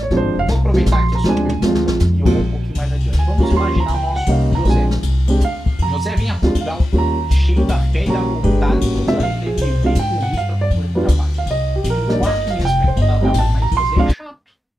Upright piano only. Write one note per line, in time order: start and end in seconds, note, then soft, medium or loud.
0.03 0.13 C#5 medium
0.12 0.34 F3 medium
0.12 0.34 G#3 medium
0.12 0.34 C4 medium
0.12 0.35 D4 medium
0.17 0.38 C5 medium
0.39 0.46 F5 loud
0.74 0.85 F3 medium
0.74 0.85 G#3 medium
0.74 0.86 C4 medium
0.74 0.86 F4 medium
0.92 1.14 C6 medium
1.15 1.26 A#5 medium
1.26 1.47 F3 medium
1.26 1.48 G#3 medium
1.26 1.48 C4 medium
1.26 1.48 D4 medium
1.26 1.62 G#5 medium
1.63 2.00 F3 medium
1.63 2.01 G#3 medium
1.63 2.01 C4 medium
1.63 2.01 F4 medium
2.26 2.37 A#2 medium
2.26 2.37 F3 medium
2.26 2.37 G#3 medium
2.26 2.38 C4 medium
2.26 2.38 F4 medium
3.19 3.41 G#5 medium
3.38 3.49 G3 medium
3.38 3.50 A#3 medium
3.38 3.50 C#4 medium
3.38 3.51 F4 medium
3.43 3.53 A#5 medium
3.51 3.74 G3 medium
3.51 3.74 A#3 medium
3.51 3.74 C#4 medium
3.51 3.75 F4 medium
3.56 3.78 C6 loud
3.80 3.91 A#5 loud
3.95 4.16 G5 medium
4.16 4.28 F#5 medium
4.27 4.50 G3 medium
4.27 4.50 A#3 medium
4.27 4.50 C#4 soft
4.27 4.51 D#4 medium
4.31 4.54 F5 medium
4.55 4.66 A#5 medium
4.65 4.88 G#3 medium
4.65 4.88 C4 medium
4.65 4.89 D4 medium
4.65 4.89 F4 medium
4.70 4.84 G#5 loud
5.28 5.39 G#3 medium
5.28 5.40 C4 medium
5.28 5.40 D4 medium
5.28 5.40 G4 medium
5.45 5.78 F5 medium
5.82 6.40 A#5 loud
6.42 6.53 G#3 medium
6.42 6.54 C4 medium
6.42 6.54 D4 medium
6.42 6.54 F4 medium
6.61 6.93 F5 medium
6.92 7.15 G3 medium
6.92 7.15 A#3 medium
6.92 7.16 C#4 medium
6.92 7.16 F4 medium
6.98 7.54 A#5 loud
7.56 7.67 G3 medium
7.56 7.67 A#3 medium
7.56 7.68 C#4 medium
7.56 7.68 G4 medium
7.73 8.06 F5 medium
8.06 8.29 G3 medium
8.06 8.29 A#3 medium
8.06 8.29 C#4 medium
8.06 8.30 F#4 medium
8.06 8.67 A#5 medium
8.43 8.66 G#3 medium
8.43 8.66 B3 medium
8.43 8.66 D4 medium
8.43 8.67 G4 medium
8.68 9.01 G3 medium
8.68 9.02 A#3 medium
8.68 9.02 C#4 medium
8.68 9.03 F#4 medium
9.07 9.18 G#3 medium
9.07 9.19 C4 medium
9.07 9.19 D4 medium
9.07 9.19 F4 medium
9.07 9.20 E5 medium
9.23 9.45 F5 loud
9.46 9.58 G#4 medium
9.62 9.84 C5 medium
9.83 9.94 G#3 medium
9.83 9.94 C4 medium
9.83 9.95 D4 soft
9.83 9.95 F4 medium
9.83 9.97 F5 loud
9.99 10.22 G5 loud
10.23 10.34 F#5 medium
10.37 10.59 F5 medium
10.61 10.68 D5 loud
10.95 11.07 G3 medium
10.95 11.07 B3 medium
10.95 11.07 D4 medium
10.95 11.08 F4 medium
11.38 11.48 F5 medium
11.51 11.73 D#5 medium
11.76 11.86 G4 medium
11.90 12.11 A#4 medium
12.07 12.19 G3 medium
12.07 12.20 A#3 medium
12.07 12.20 D4 medium
12.07 12.20 D#4 medium
12.13 12.23 D5 medium
12.26 12.48 D#5 loud
12.50 12.61 F5 medium
12.65 12.86 G5 loud
12.88 12.98 C5 medium
13.02 13.23 D#5 medium
13.21 13.33 G3 medium
13.21 13.33 A3 medium
13.21 13.33 C4 medium
13.21 13.34 D#4 medium
13.21 13.36 G5 medium
13.39 13.61 A5 loud
13.62 13.73 A#5 medium
13.77 13.99 C6 loud
13.97 14.14 F3 medium
13.97 14.14 G#3 medium
13.97 14.14 C4 medium
13.97 14.14 D4 medium
13.97 14.06 F5 loud